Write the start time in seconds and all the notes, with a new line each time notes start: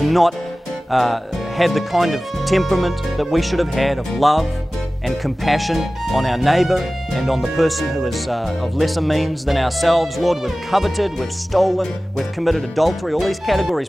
Already playing: A1
0.32 D3 F3 C4 D4 A4
0.66 D3 F3 C4 D4 A4
0.98 F3 C4 D#4 A4
1.32 A#1 F3 G#3 C#4 F4 A#4 C#5
1.66 F3 G#3 C#4 F4 A#4
1.90 F5
2.00 F3 G#3 C#4 F4 A#4 D#5
2.24 C#5
2.34 F#1 C#3 F3 F#3 A#3 C#4 F4 F#4 A#4
2.56 A#4
2.69 C#3 F3 F#3 A#3 C#4 F4 F#4 A#4
3.03 C#3 F3 F#3 A#3 C#4 F4 F#4 A#4 C#5
3.25 C5
3.36 A#1 F3 G#3 C#4 F4 A#4
3.72 F3 G#3 C#4 F4 A#4
4.04 F3 G#3 C#4 F4 A#4
4.37 F1 F3 C4 D#4 A4
4.71 F#1 F3 C4 D#4 A4
5.06 A1 F3 C4 D#4 A4
5.39 A#1 F3 G#3 C#4 F4 A#4 G#5
5.73 A#1 F3 G#3 C#4 F4 A#4
5.97 A#5
6.07 G#1 F3 G#3 C#4 F4 A#4
6.42 F#1 C#3 F3 F#3 A#3 C#4 F4 F#4 A#4 F#5
6.76 C2 C#3 F3 F#3 A#3 C#4 F4 F#4 A#4 F5
7.09 C#2 C#3 F3 F#3 A#3 C#4 F4 A#4
7.13 F#4
7.42 D#2 D#3 F#3 A#3 C#4 D#4 F#4 A#4 C#5
7.77 D#3 F#3 A#3 C#4 D#4 F#4 A#4
8.12 D#3 F#3 A#3 C#4 D#4 F#4 A#4
8.44 F2 F3 C4 D#4 A4
8.79 F3 C4 D#4 A4
9.12 F3 C4 D#4 A4
9.46 D2 D3 F3 C4 D4 A4 F5
9.72 E5
9.81 D3 F3 C4 D4 A4
10.14 D3 F3 C4 D4 A4
10.20 D5
10.48 E2 E3 A#3 D4 G4
10.54 A#4
10.82 E2 E3 A#3 D4 G4
11.16 F2 E3 A#3 D4 G4
11.49 G2 D3 F3 A#3 D4 G4
11.84 D3 F3 A#3 D4 G4
12.17 D3 F3 A#3 D4 G4
12.50 A2 D3 G3 D4 E4 A4
12.85 F2 D3 G3 D4 E4 A4
13.18 E2 D3 G3 D4 E4 A4 E5
13.41 A5
13.51 D2 D3 F3
13.55 C4 D4 A4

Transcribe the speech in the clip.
not uh, had the kind of temperament that we should have had of love and compassion on our neighbor and on the person who is uh, of lesser means than ourselves. Lord, we've coveted, we've stolen, we've committed adultery. All these categories,